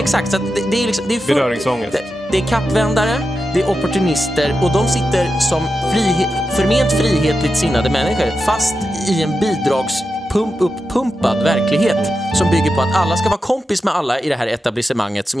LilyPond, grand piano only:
\new Staff \with { instrumentName = "Grand piano" } { \time 6/8 \key g \phrygian \tempo 4. = 55 g,8 <d' g'>4. <d' g'>4 | c,8 <c' ees' g'>4. <c' ees' g'>4 | c,8 <b f' g'>4. <b f' g'>4 | \key g \minor c,8 <a ees' g'>4 d,8 <a d' c''>4 |
g,8 <bes d' bes'>4. <bes d' bes'>4 | <g, bes g' d''>4. <fis, a a' d''>4. | }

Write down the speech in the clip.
Exakt, så det, det är liksom, det är full- Beröringsångest. Det, det är kappvändare, det är opportunister och de sitter som frihe, förment frihetligt sinnade människor fast i en bidrags pump, uppumpad verklighet Mm. som bygger på att alla ska vara kompis med alla i det här etablissemanget som